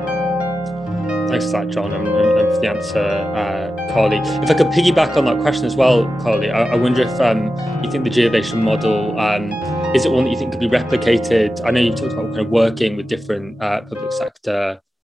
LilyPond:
<<
  \new Staff \with { instrumentName = "Harp" } { \time 6/8 \key des \lydian \tempo 4. = 60 <c'' f'' g''>8 f''4 ees''4~ ees''16 des''16 | c''16 ees''16 des''8 ees''8 f''4 g''8 | aes''16 f''16 g''4 f''4.~ | \key aes \mixolydian f''8 des''8 ees''8 f''4 ges''8~ |
ges''8 ees''8 f''8 ges''4 aes''8 | bes''8 aes''4 f''4 des''8 | ees''2~ ees''8 <aes' c''>8 | }
  \new Staff \with { instrumentName = "Harp" } { \clef bass \time 6/8 \key des \lydian << { aes2.~ | aes2. | r2. | \key aes \mixolydian r2. |
r2. | r2. | r2. | } \\ { <des, f c' aes'>4. <aes, f c' bes'>4. | <f, ees c' g'>4. <f, ees c' g'>4. | <des, des c' ees'>4. <des, des c' ees'>4. | <bes,, des c' f'>4. <bes,, des c' f'>4. |
<bes,, ees des' aes'>4. <bes,, ees des' aes'>4. | <f, ees c' aes'>4. <f, ees c' aes'>4. | <aes, des bes ges'>2. | } >> }
>>